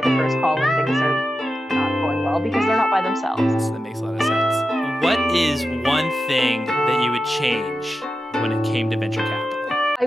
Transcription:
0.03 0.37 C3 medium
0.03 0.87 C4 medium
0.03 0.88 E4 medium
0.03 0.86 G4 medium
0.03 0.88 A4 medium
0.03 0.23 C#5 medium
0.23 0.57 C5 medium
0.55 1.16 C3 medium
0.55 0.86 E5 medium
0.87 1.39 C4 medium
0.87 1.39 E4 medium
0.87 1.39 G4 soft
0.87 1.38 A4 medium
0.87 1.49 D5 medium
1.39 1.69 C4 soft
1.39 1.69 E4 soft
1.39 1.70 A4 soft
1.49 1.71 C5 medium
1.70 2.78 G2 medium
1.70 2.53 C4 medium
1.70 2.53 E4 medium
1.70 2.51 G4 medium
1.70 2.54 A4 medium
1.70 2.56 C5 medium
2.52 3.05 C4 soft
2.52 3.04 E4 medium
2.52 3.04 G4 soft
2.52 3.17 A4 medium
2.52 3.03 A4 medium
3.04 3.36 C4 soft
3.04 3.36 E4 soft
3.04 3.36 A4 soft
3.36 3.70 A2 loud
3.36 4.19 C4 medium
3.36 4.18 E4 medium
3.36 4.17 G4 medium
3.36 4.19 A4 medium
3.88 4.62 A2 medium
4.18 4.70 C4 medium
4.18 4.69 E4 medium
4.18 4.71 G4 medium
4.18 4.68 A4 medium
4.18 4.81 E5 medium
4.69 5.01 C4 soft
4.69 5.02 E4 soft
4.69 5.01 A4 soft
4.81 5.03 D5 medium
5.02 5.97 E2 medium
5.02 5.85 C4 medium
5.02 5.84 E4 medium
5.02 5.83 G4 medium
5.02 5.87 A4 medium
5.02 5.64 D5 medium
5.64 5.85 C5 medium
5.85 6.37 C4 soft
5.85 6.37 E4 medium
5.85 6.37 G4 soft
5.85 6.37 A4 soft
5.85 6.71 C5 medium
6.38 6.67 C4 soft
6.38 6.68 E4 soft
6.38 6.66 A4 soft
6.67 7.02 D3 loud
6.67 7.51 D4 medium
6.67 7.51 F#4 medium
6.67 7.49 A4 medium
6.67 8.31 A4 medium
6.67 7.51 C5 medium
7.19 7.94 D3 medium
7.50 8.03 D4 medium
7.50 8.02 F#4 medium
7.50 8.02 A4 medium
7.50 8.00 C5 medium
8.02 8.33 D4 soft
8.02 8.33 F#4 soft
8.02 8.33 C5 medium
8.33 9.41 A2 medium
8.33 9.16 D4 medium
8.33 9.16 F#4 medium
8.33 9.15 A4 medium
8.33 9.16 C5 medium
9.16 9.68 D4 medium
9.16 9.67 F#4 medium
9.16 9.68 A4 soft
9.16 9.66 C5 medium
9.16 9.71 C5 medium
9.67 9.96 D4 soft
9.67 9.96 F#4 soft
9.67 9.96 C5 soft
9.67 9.96 D5 medium

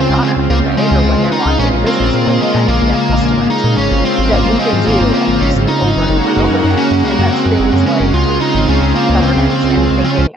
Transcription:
0.00 1.57 C#3 medium
0.00 5.92 G#3 medium
0.00 0.24 C4 medium
0.00 1.57 C4 medium
0.00 3.73 F4 medium
0.09 0.20 C#2 medium
0.23 0.30 G#3 medium
0.37 0.48 C#2 medium
0.50 0.61 C#2 loud
0.50 0.57 A#3 medium
0.64 0.75 C#2 medium
0.77 1.28 G#3 medium
0.91 1.02 C#2 medium
1.05 1.16 C#2 loud
1.18 1.30 C#2 medium
1.32 1.59 D#4 medium
1.46 1.57 C#2 medium
1.59 1.70 A#1 loud
1.59 10.28 C#3 medium
1.59 3.75 A#3 medium
1.59 1.67 C#4 loud
1.73 1.84 A#1 medium
1.87 2.43 C4 loud
2.00 2.11 A#1 medium
2.14 2.25 A#2 medium
2.27 2.39 A#2 medium
2.41 2.66 G#3 medium
2.55 2.66 A#2 medium
2.68 2.79 A#1 loud
2.68 2.94 A#3 loud
2.82 2.93 A#1 medium
2.95 3.46 A#3 loud
3.09 3.20 A#1 medium
3.23 3.34 A#1 loud
3.37 3.48 G#1 medium
3.50 3.77 D#4 medium
3.64 3.75 A#2 medium
3.77 3.89 G#1 loud
3.77 5.94 C4 medium
3.77 4.05 C#4 loud
3.77 5.94 F4 medium
3.91 4.02 G#1 medium
4.05 4.30 C4 medium
4.18 4.30 G#1 medium
4.32 4.43 G#1 loud
4.32 4.57 A#3 loud
4.46 4.57 G#1 medium
4.59 4.85 G#3 medium
4.73 4.84 G#1 medium
4.87 4.98 G#1 loud
4.87 5.12 A#3 loud
5.00 5.11 G#1 medium
5.14 5.39 A#3 medium
5.27 5.39 G#1 medium
5.41 5.52 G#1 loud
5.41 5.48 C#4 loud
5.55 5.66 G#1 medium
5.68 6.73 D#4 loud
5.82 5.93 G#1 medium
5.96 6.07 F#1 loud
5.96 10.28 G#3 medium
5.96 8.12 A#3 medium
5.96 8.12 F#4 loud
6.09 6.21 F#1 medium
6.37 6.48 F#1 medium
6.50 6.61 F#2 loud
6.64 6.75 F#2 medium
6.77 7.03 C#4 loud
6.91 7.02 F#2 medium
7.05 7.16 C#2 loud
7.05 7.30 A#3 loud
7.19 7.30 F#2 medium
7.32 7.86 C4 loud
7.46 7.57 F#2 medium
7.59 7.70 F#1 loud
7.73 7.84 F#2 medium
7.86 8.12 C#4 loud
8.00 8.11 F#1 medium
8.14 8.25 C#2 loud
8.14 10.28 C4 medium
8.14 8.41 F4 loud
8.14 10.28 F4 medium
8.27 8.39 C#2 medium
8.41 8.69 D#4 loud
8.55 8.66 G#1 medium
8.68 8.79 C#2 loud
8.68 8.94 C#4 loud
8.82 8.93 C#2 medium
8.95 9.22 A#3 medium
9.09 9.20 C#2 medium
9.23 9.34 C#2 loud
9.23 9.49 C4 loud
9.37 9.48 C#2 medium
9.50 10.04 C4 loud
9.64 9.75 C#2 medium
9.77 9.88 C#2 loud
9.91 10.02 C#2 medium
10.04 10.28 C#4 medium
10.18 10.28 C#2 medium

